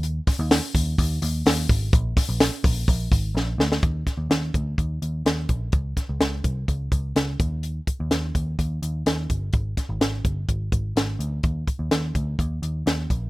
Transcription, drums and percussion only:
0.03 hi-hat pedal medium
0.03 open hi-hat medium
0.27 kick medium
0.27 snare soft
0.27 hi-hat pedal medium
0.27 open hi-hat medium
0.51 snare loud
0.51 hi-hat pedal medium
0.51 open hi-hat loud
0.75 kick medium
0.75 hi-hat pedal medium
0.75 open hi-hat medium
0.98 kick medium
0.98 hi-hat pedal medium
0.98 open hi-hat medium
1.22 hi-hat pedal medium
1.22 open hi-hat medium
1.46 snare loud
1.46 hi-hat pedal medium
1.46 open hi-hat medium
1.69 kick medium
1.69 hi-hat pedal medium
1.69 open hi-hat medium
1.93 kick loud
1.93 hi-hat pedal medium
1.93 open hi-hat medium
2.17 kick medium
2.17 snare soft
2.17 hi-hat pedal medium
2.17 open hi-hat medium
2.40 snare loud
2.40 hi-hat pedal medium
2.40 open hi-hat medium
2.64 kick medium
2.64 hi-hat pedal medium
2.64 open hi-hat medium
2.88 kick medium
2.88 hi-hat pedal medium
2.88 open hi-hat medium
3.12 kick medium
3.12 hi-hat pedal medium
3.12 open hi-hat medium
3.37 snare medium
3.60 snare medium
3.72 snare medium
3.83 kick loud
3.83 closed hi-hat medium
4.07 kick medium
4.07 snare soft
4.07 closed hi-hat medium
4.31 snare loud
4.31 closed hi-hat medium
4.54 kick medium
4.54 closed hi-hat medium
4.78 kick medium
4.78 closed hi-hat medium
5.02 closed hi-hat medium
5.26 snare loud
5.26 closed hi-hat medium
5.49 kick medium
5.49 closed hi-hat medium
5.72 kick medium
5.72 closed hi-hat medium
5.97 kick medium
5.97 snare soft
5.97 closed hi-hat medium
6.21 snare loud
6.21 closed hi-hat medium
6.44 kick medium
6.44 closed hi-hat medium
6.68 kick medium
6.68 closed hi-hat medium
6.92 kick medium
6.92 closed hi-hat medium
7.16 snare loud
7.16 closed hi-hat medium
7.40 kick medium
7.40 closed hi-hat medium
7.63 closed hi-hat medium
7.87 kick medium
7.87 closed hi-hat medium
8.11 snare medium
8.11 closed hi-hat medium
8.35 kick medium
8.35 closed hi-hat medium
8.59 kick medium
8.59 closed hi-hat medium
8.83 closed hi-hat medium
9.06 snare loud
9.06 closed hi-hat medium
9.30 kick medium
9.30 closed hi-hat medium
9.53 kick medium
9.53 closed hi-hat medium
9.77 kick medium
9.77 snare soft
9.77 closed hi-hat medium
10.01 snare loud
10.01 closed hi-hat medium
10.25 kick medium
10.25 closed hi-hat medium
10.49 kick medium
10.49 closed hi-hat medium
10.72 kick medium
10.72 closed hi-hat medium
10.97 snare loud
10.97 closed hi-hat medium
11.21 closed hi-hat medium
11.43 kick medium
11.43 closed hi-hat medium
11.68 kick medium
11.68 closed hi-hat medium
11.91 snare loud
11.91 closed hi-hat medium
12.15 kick medium
12.15 closed hi-hat medium
12.39 kick medium
12.39 closed hi-hat medium
12.63 closed hi-hat medium
12.87 snare loud
12.87 closed hi-hat medium
13.10 kick medium
13.10 closed hi-hat medium

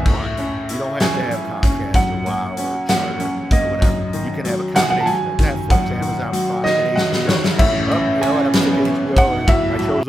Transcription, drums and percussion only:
0.06 kick medium
0.06 crash medium
0.37 closed hi-hat soft
0.69 closed hi-hat medium
1.00 snare medium
1.00 closed hi-hat medium
1.31 closed hi-hat soft
1.63 kick medium
1.63 closed hi-hat medium
1.94 kick medium
1.94 closed hi-hat medium
2.26 closed hi-hat soft
2.57 closed hi-hat medium
2.89 snare medium
2.89 closed hi-hat medium
3.20 closed hi-hat soft
3.51 kick medium
3.51 closed hi-hat medium
3.82 kick medium
3.82 closed hi-hat medium
4.13 closed hi-hat soft
4.45 closed hi-hat medium
4.76 snare loud
4.76 closed hi-hat medium
5.07 closed hi-hat soft
5.39 kick medium
5.39 closed hi-hat medium
5.70 kick medium
5.70 closed hi-hat medium
6.02 closed hi-hat soft
6.33 closed hi-hat medium
6.65 snare soft
6.97 snare medium
7.13 snare medium
7.29 snare medium
7.44 snare medium
7.59 kick loud
7.59 crash medium
7.91 ride soft
8.23 ride medium
8.53 snare loud
8.53 ride medium
8.85 ride soft
9.17 kick medium
9.17 ride medium
9.48 kick loud
9.48 ride medium
9.79 ride soft

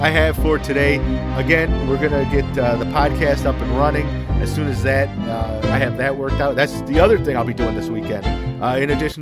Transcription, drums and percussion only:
0.17 taiko low medium
0.38 taiko medium
0.81 taiko low medium
1.02 taiko medium
1.68 taiko medium
2.11 taiko low medium
2.33 taiko medium
2.98 taiko loud
3.42 taiko low medium
3.64 taiko medium
4.29 taiko medium
4.74 taiko low medium
4.96 taiko low-mid medium
5.18 taiko high medium
5.41 taiko low medium
5.64 taiko medium
5.85 taiko mid medium
6.29 taiko medium
6.94 taiko medium
7.17 taiko mid medium
7.60 taiko medium
8.25 taiko medium
8.46 taiko mid medium
8.90 taiko medium

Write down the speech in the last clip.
I have for today again, we're gonna get uh, the podcast up and running as soon as that uh, I have that worked out. That's the other thing I'll be doing this weekend. Uh, in addition